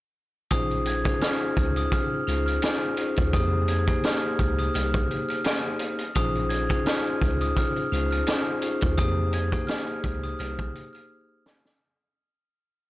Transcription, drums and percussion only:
0.51 kick loud
0.51 closed hi-hat loud
0.71 closed hi-hat soft
0.85 closed hi-hat medium
1.05 kick loud
1.05 closed hi-hat medium
1.21 snare loud
1.21 closed hi-hat medium
1.57 kick medium
1.57 closed hi-hat medium
1.76 closed hi-hat medium
1.92 kick medium
1.92 closed hi-hat medium
2.28 closed hi-hat medium
2.48 closed hi-hat medium
2.62 snare loud
2.62 closed hi-hat loud
2.81 closed hi-hat soft
2.97 closed hi-hat medium
3.16 kick loud
3.16 closed hi-hat medium
3.33 kick loud
3.33 closed hi-hat medium
3.68 closed hi-hat medium
3.88 kick loud
3.88 closed hi-hat medium
4.04 snare loud
4.04 closed hi-hat medium
4.39 kick medium
4.39 closed hi-hat medium
4.58 closed hi-hat medium
4.75 closed hi-hat medium
4.94 kick loud
5.11 closed hi-hat medium
5.30 closed hi-hat medium
5.44 snare loud
5.44 closed hi-hat loud
5.79 closed hi-hat medium
5.99 closed hi-hat medium
6.15 kick loud
6.15 closed hi-hat medium
6.35 closed hi-hat soft
6.50 closed hi-hat medium
6.70 kick loud
6.70 closed hi-hat medium
6.86 snare loud
6.86 closed hi-hat medium
7.06 closed hi-hat soft
7.22 kick medium
7.22 closed hi-hat medium
7.41 closed hi-hat soft
7.57 kick medium
7.57 closed hi-hat medium
7.76 closed hi-hat soft
7.93 closed hi-hat medium
8.12 closed hi-hat medium
8.27 snare loud
8.27 closed hi-hat loud
8.62 closed hi-hat medium
8.81 kick loud
8.81 closed hi-hat medium
8.98 kick loud
8.98 closed hi-hat loud
9.33 closed hi-hat medium
9.52 kick loud
9.52 closed hi-hat medium
9.68 snare loud
9.68 closed hi-hat medium
10.04 kick medium
10.04 closed hi-hat medium
10.23 closed hi-hat medium
10.40 closed hi-hat medium
10.59 kick medium
10.75 closed hi-hat medium
10.94 closed hi-hat medium
11.46 snare medium
11.65 snare medium

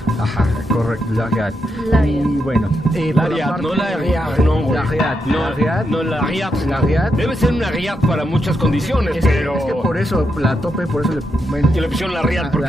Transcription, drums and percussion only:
0.07 taiko low-mid medium
0.07 taiko high medium
0.07 high woodblock medium
0.24 taiko low-mid medium
0.24 taiko high soft
0.39 taiko medium
0.39 taiko low-mid medium
0.39 taiko high medium
0.39 high woodblock soft
0.54 taiko high soft
0.54 high woodblock soft
0.70 taiko low-mid loud
0.70 taiko high medium
0.70 high woodblock medium
0.86 taiko high soft
1.01 taiko high medium
1.01 high woodblock soft
1.16 taiko low-mid medium
1.16 taiko high soft
1.16 high woodblock soft
1.32 taiko high medium
1.32 high woodblock medium
1.48 taiko high soft
1.63 taiko high medium
1.63 high woodblock soft
1.79 taiko high soft
1.79 high woodblock soft
1.93 taiko loud
1.93 taiko mid medium
1.93 taiko high medium
1.93 high woodblock medium
2.10 taiko high soft
2.25 taiko high medium
2.25 high woodblock soft
2.40 high woodblock soft
2.55 taiko medium
2.55 taiko mid medium
2.55 taiko high medium
2.55 high woodblock medium
2.70 taiko mid medium
2.70 taiko high soft
2.85 taiko mid loud
2.85 taiko high medium
2.85 high woodblock soft
3.01 taiko high soft
3.01 high woodblock soft
3.16 taiko mid loud
3.16 taiko high medium
3.16 high woodblock medium
3.32 taiko high soft
3.47 taiko high medium
3.47 high woodblock soft
3.62 taiko mid medium
3.62 taiko high soft
3.62 high woodblock soft
3.77 taiko high medium
3.77 high woodblock medium
3.93 taiko high soft
4.08 taiko medium
4.08 taiko high medium
4.08 high woodblock soft
4.23 taiko high soft
4.23 high woodblock soft
4.39 taiko medium
4.39 taiko low-mid medium
4.39 taiko high medium
4.39 high woodblock soft
4.54 taiko low-mid medium
4.54 taiko high soft
4.69 taiko low-mid medium
4.69 taiko high medium
4.69 high woodblock soft
4.84 taiko low-mid medium
4.84 high woodblock soft
5.00 taiko rim medium
5.00 taiko high medium
5.00 high woodblock soft
5.15 taiko high soft
5.31 taiko rim medium
5.31 taiko medium
5.31 taiko high medium
5.31 high woodblock soft
5.46 high woodblock soft
5.61 taiko low-mid medium
5.61 taiko high medium
5.61 high woodblock soft
5.76 taiko low-mid medium
5.76 taiko high soft
5.91 taiko low-mid medium
5.91 taiko high medium
5.91 high woodblock soft
6.07 taiko low-mid medium
6.07 high woodblock soft
6.21 taiko low-mid loud
6.21 taiko high medium
6.21 high woodblock soft
6.37 taiko high soft
6.52 taiko medium
6.52 taiko low-mid loud
6.52 taiko high medium
6.52 high woodblock soft
6.68 taiko high soft
6.68 high woodblock soft
6.83 taiko loud
6.83 taiko low-mid medium
6.83 taiko mid medium
6.83 taiko high medium
6.83 high woodblock soft
6.97 taiko low-mid medium
6.97 taiko mid medium
6.97 taiko high soft
7.13 taiko low-mid medium
7.13 taiko mid medium
7.13 taiko high medium
7.13 high woodblock soft
7.28 taiko high soft
7.28 high woodblock soft
7.43 taiko medium
7.43 taiko low-mid loud
7.43 taiko mid medium
7.43 taiko high medium
7.43 high woodblock soft
7.58 taiko high soft
7.74 taiko high medium
7.74 high woodblock soft
7.89 taiko high soft
7.89 high woodblock soft
8.03 taiko low-mid loud
8.03 taiko mid loud
8.03 taiko high medium
8.03 high woodblock medium
8.19 taiko high soft
8.34 taiko low-mid medium
8.34 taiko mid medium
8.34 taiko high medium
8.34 high woodblock soft
8.49 taiko low-mid medium
8.49 taiko mid medium
8.49 taiko high soft
8.49 high woodblock soft
8.64 taiko low-mid loud
8.64 taiko mid loud
8.64 taiko high medium
8.64 high woodblock soft
8.79 taiko high soft
8.94 taiko medium
8.94 taiko high soft
8.94 high woodblock soft
9.09 taiko high soft
9.09 high woodblock soft
9.23 taiko medium
9.23 taiko low-mid medium
9.23 taiko high medium
9.23 high woodblock medium
9.40 taiko high soft
9.55 taiko high soft
9.55 high woodblock soft
9.70 high woodblock soft
9.84 taiko low-mid medium
9.84 taiko high medium
9.84 high woodblock soft
9.99 taiko low-mid medium
9.99 taiko high soft
10.13 taiko medium
10.13 taiko low-mid medium
10.13 taiko high medium
10.13 high woodblock soft
10.29 taiko high soft
10.29 high woodblock soft
10.44 taiko low-mid medium
10.44 taiko high medium
10.44 high woodblock soft
10.59 taiko high soft
10.74 taiko high medium
10.74 high woodblock soft
10.89 taiko low-mid medium
10.89 taiko high soft
10.89 high woodblock soft
11.04 taiko high medium
11.04 high woodblock medium
11.20 taiko high soft
11.33 taiko medium
11.33 taiko high medium
11.33 high woodblock soft
11.49 taiko high soft
11.49 high woodblock soft
11.63 taiko medium
11.63 taiko mid medium
11.63 taiko high medium
11.63 high woodblock soft
11.79 taiko high soft
11.93 taiko high medium
11.93 high woodblock soft
12.08 high woodblock soft
12.23 taiko medium
12.23 taiko mid medium
12.23 taiko high medium
12.23 high woodblock medium
12.38 taiko mid medium
12.38 taiko high soft
12.53 taiko mid medium
12.53 taiko high medium
12.53 high woodblock soft

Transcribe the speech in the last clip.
Ajá, correcto, Lariat. Lariat. Y bueno, eh, la Lariat, parte no Lariat, no, güey. Lariat, No, Lariat. no, Lariat. no. Lariat. Debe ser una Riat para muchas condiciones, Es que, pero... es que por eso, la tope, por eso le. Bueno. Y le pusieron la Riat, porque